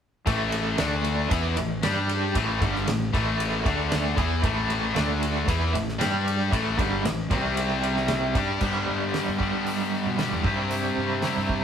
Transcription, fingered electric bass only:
0.27 A1
0.80 D2
1.31 E2
1.58 A1
1.85 G2
2.35 A1
2.61 G1
2.87 A1
3.14 A1
3.66 D2
4.18 E2
4.44 A1
4.96 D2
5.48 E2
5.74 A1
6.00 G2
6.52 A1
6.79 G1
7.05 A1
7.31 C2
8.35 G2
8.62 G2
8.89 G2
9.29 G2
10.06 B2
10.20 B2
10.33 E2
10.44 G2
10.98 G2
11.37 G2

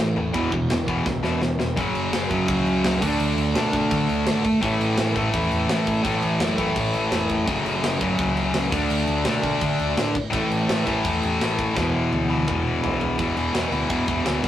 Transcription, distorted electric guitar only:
0.00 A2 E3
0.16 A2 E3
0.34 E2 B2 E3
0.53 E2 B2
0.70 E2 B2
0.88 E2 B2 E3
1.06 E2 B2
1.23 E2 B2 E3
1.41 E2 B2
1.59 E2 B2
1.76 F#2 C#3 F#3
2.29 F#2 C#3 F#3
3.01 D3 A3 D4
3.55 D3 A3 D4
4.61 A2 E3 A3
5.15 A2 E3 A3
6.03 A2 E3 A3
6.57 A2 E3 A3
7.47 F#2 C#3 F#3
8.00 F#2 C#3 F#3
8.71 D3 A3 D4
9.25 D3 A3 D4
10.30 A2 E3 A3
10.86 A2 E3 A3
11.75 E2 B2 E3
12.30 E2 B2 E3
13.19 E2 B2 E3
13.37 E2 B2 E3
13.54 E2 B2 E3
13.71 E2 B2 E3
13.90 E2 B2 E3
14.07 E2 B2 E3
14.25 E2 B2 E3
14.43 E2 B2 E3

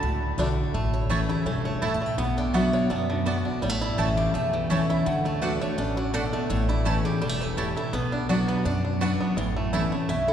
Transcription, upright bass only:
0.02 C#2
0.38 B1
0.74 A1
1.46 E1
2.18 B1
2.90 F#2
3.62 A1
3.98 A1
4.34 B1
4.70 C#2
5.06 D2
5.78 A1
6.50 A1
7.21 E1
7.93 B1
8.65 F#2
9.37 A1
10.09 B1

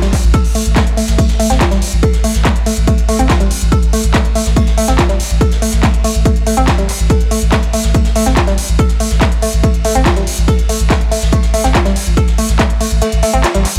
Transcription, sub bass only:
0.02 A1
0.23 A1
0.45 A1
0.66 A1
0.87 A1
1.08 A1
1.29 A1
1.50 A1
1.71 A1
1.92 A1
2.13 A1
2.35 A1
2.56 A1
2.77 A1
2.98 A1
3.19 A1
3.40 A1
3.61 A1
3.82 A1
4.04 A1
4.25 A1
4.46 A1
4.67 A1
4.88 A1
5.09 A1
5.30 A1
5.52 A1
5.73 A1
5.94 A1
6.15 A1
6.36 A1
6.57 A1
6.78 A1
7.00 A1
7.21 A1
7.42 A1
7.63 A1
7.84 A1
8.05 A1
8.26 A1
8.47 A1
8.69 A1
8.90 A1
9.11 A1
9.32 A1
9.53 A1
9.74 A1
9.95 A1
10.16 A1
10.38 A1
10.59 A1
10.80 A1
11.01 A1
11.22 A1
11.43 A1
11.64 A1
11.85 A1
12.06 A1
12.28 A1
12.49 A1
12.70 A1
12.91 A1
13.12 A1
13.33 A1
13.54 A1

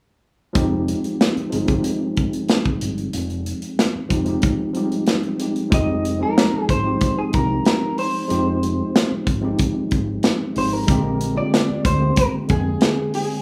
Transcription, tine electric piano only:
0.53 F3 G#3 C4 D#4
0.57 G4
1.50 F3 G#3 C4 D#4
1.54 G#4
1.66 F3 G#3 C4 D#4
1.70 G4
4.09 F3 G#3 C4 D#4 G4
4.25 F3 G#3 C4 D#4 G4
4.73 F3 G3 C4 D#4 G4
4.80 G#3
5.38 F3 G#3 C4 D#4
5.42 G4
5.70 F3 G#3 C4 D#4 G4
6.18 F3 G#3 C4 D#4
6.22 F#4
6.29 G4
6.83 F3 G#3 C4 D#4 G4
7.31 F3 G#3 C4 D#4
7.35 G4
8.28 F3 G#3 C4 D#4 G4
9.41 F3 G#3 C4 D#4 G4
10.53 F3 G#3 C4 D#4
10.57 G4
10.86 D3 G#3 A#3 C4
10.90 G4
11.35 D3 G#3 A#3 C4
11.39 F4
11.45 G4
11.98 D3 G#3 A#3 C4 G4
12.47 D3 G#3 A#3 C4 G5

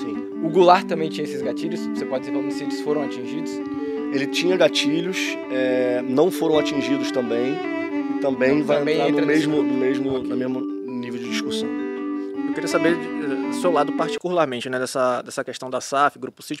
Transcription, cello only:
0.15 B3
0.33 A3
0.60 B3
0.69 G3
1.43 B3
1.61 A3
1.97 B3
2.16 D4
2.51 C#4
2.88 B3
3.25 D4
3.61 C#4
3.97 B3
4.14 C#4
4.51 B3
4.71 D4
5.07 D4
5.26 E4
5.44 D4
6.53 E4
6.72 E4
7.08 G4
7.25 F#4
7.64 E4
7.91 D4
8.00 C#4
8.36 B3
8.64 A3
8.73 B3
9.08 D4
9.35 C#4
9.45 D4
11.27 A3
11.46 A3
11.63 B3
12.36 C#4
12.53 D4
12.71 E4
12.88 B3
13.25 C#4
13.43 D4
13.61 C#4
13.98 B3

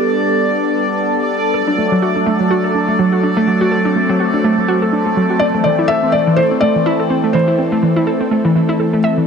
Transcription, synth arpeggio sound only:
1.54 A4
1.67 D4
1.78 A3
1.92 F#3
2.02 F#4
2.16 D4
2.26 A3
2.40 F#3
2.51 F#4
2.64 A4
2.75 D4
2.88 A3
2.99 F#3
3.13 F#4
3.23 D4
3.37 A3
3.47 F#3
3.61 F#4
3.72 A4
3.85 D4
3.96 A3
4.09 F#3
4.20 F#4
4.34 D4
4.44 A3
4.58 F#3
4.68 F#4
4.82 A4
4.93 D4
5.06 A3
5.17 F#3
5.30 F#4
5.41 C4
5.54 A3
5.65 E3
5.79 E4
5.89 A4
6.03 C4
6.13 A3
6.27 E3
6.38 E4
6.51 C4
6.62 A3
6.75 E3
6.86 E4
7.00 A4
7.10 C4
7.24 A3
7.34 E3
7.48 E4
7.59 C4
7.72 A3
7.83 E3
7.96 E4
8.07 A4
8.21 C4
8.31 A3
8.45 E3
8.56 E3
8.69 E4
8.80 A4
8.93 A3
9.04 E5
9.17 E3

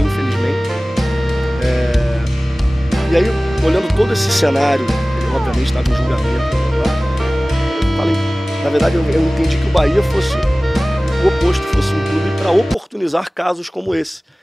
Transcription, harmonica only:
0.04 G4
0.36 A#4
0.69 F4 A4 C5
1.03 A#4
2.96 D4 E4 G4
3.62 D#4
3.95 G4
4.29 F4 G4 A#4
4.60 F4 A4 C5
4.92 C5
5.91 D#5
6.08 C5
6.24 A#4
6.39 D#5
6.54 C5
6.71 A#4
6.88 D#5
7.03 C5
7.20 F4 G4 A#4
7.53 E4
9.83 D#5
9.97 C5
10.12 A#4
10.30 D#5
10.46 C5
10.62 A#4
10.79 D#5
10.98 C5
11.13 A#4
11.45 G4

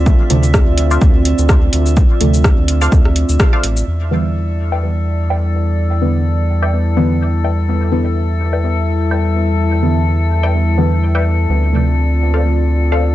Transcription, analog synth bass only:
Already playing: D2
0.30 D2
0.67 D2
1.02 D2
1.39 D2
1.73 D2
2.21 D2
2.58 D2
2.92 D2
3.29 D2
3.64 A1
3.87 E2
11.49 D2

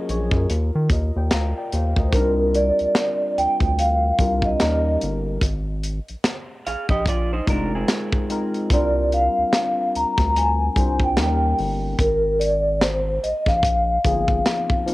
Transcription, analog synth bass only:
0.09 A#1
0.32 F#2
0.50 D#2
0.75 D#3
0.91 D#2
1.16 D#2
1.33 D2
1.73 D#2
1.97 D2
2.14 C2
2.80 D2
3.38 D2
3.61 D2
4.19 C2
4.62 D#2
5.03 G1
5.42 G#1
6.10 A#1
6.67 A#1
6.90 A#1
7.49 F1
8.71 C2
9.38 D2
9.96 D2
10.19 D2
10.77 C2
11.18 D#2
11.59 G1
12.00 G#1
13.24 A#1
13.47 A#1
14.05 G1

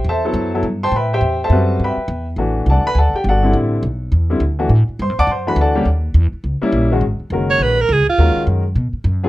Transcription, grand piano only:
0.09 A4 C5 E5 A5
0.25 F#3 B3 E4 A4
0.55 F#3 B3 E4 A4
0.83 C5 G5 A5 C6
0.96 B4 E5 G5 B5
1.13 G4 C5 E5 G5
1.44 A4 C5 E5 A5
1.52 G3 C4 F#4 B4
1.84 B4 E5 G5 B5
2.38 E3 A3 D4 F#4
2.70 A4 D5 F#5 A5
2.87 B4 B5
2.94 G#5
2.98 A4 D5 F#5 A5
3.15 G4 G5
3.29 F#4 A4 D5 F#5
3.43 D3 G3 C4 E4
4.30 D3 G3 C4 E4
4.59 E3 A3 D4 F#4
5.02 C5 C6
5.19 D5 F#5 A5 D6
5.31 C5 C6
5.47 E3 A3 D4 F#4 B4 B5
5.61 A4 D5 F#5 A5
5.75 G3 A#3 C#4 G4
6.62 G3 A#3 C#4 E4
6.92 D#3 G#3 C#4 F#4
7.32 D#3 G#3 C#4 F#4 A#4
8.18 D#3 G#3 C#4 F#4 A#4
9.23 C#3 F#3 B3 F4 G#4

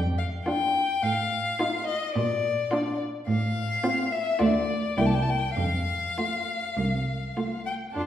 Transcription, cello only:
Already playing: F2
1.03 A2
2.15 A#2
3.27 A2
4.40 D2
4.97 C2
5.57 F2
6.77 C2
7.95 F2

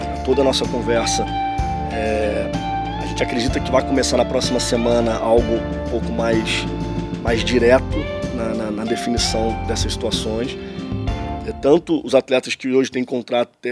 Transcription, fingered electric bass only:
Already playing: D2
0.64 A1
1.59 D2
2.53 A1
3.48 D2
4.43 A1
5.37 D2
6.32 A1
7.27 F1
8.23 C2
9.17 F1
10.13 C2
11.07 D2

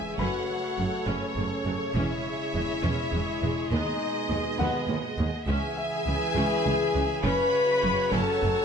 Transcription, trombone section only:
Already playing: E3 G#3
0.19 C#3 A3
1.95 G#3
3.71 B2
5.48 C#3 E3
7.24 F#3

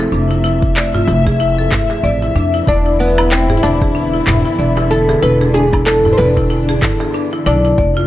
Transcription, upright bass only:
0.12 F1
1.08 F1
2.03 A1
2.35 F2
2.67 E1
3.63 E1
4.27 E1
4.59 E1
5.23 E1
6.18 E1
7.46 B1
7.78 F1

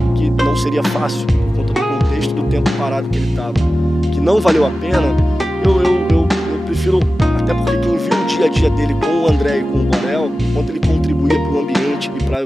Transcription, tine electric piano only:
Already playing: A#2 G#3 C4 C#4 F4
2.19 A#2 G#3 C4 C#4
2.23 F4
3.56 D#2 G3 A#3 C#4
3.61 F4
5.84 D#2 G3 A#3 C#4
5.88 F#4
5.94 G4
7.19 G#3 A#3 C#4
7.23 F4
9.49 G#3 C4 C#4 F4
10.83 G3 A#3 C#4 F4

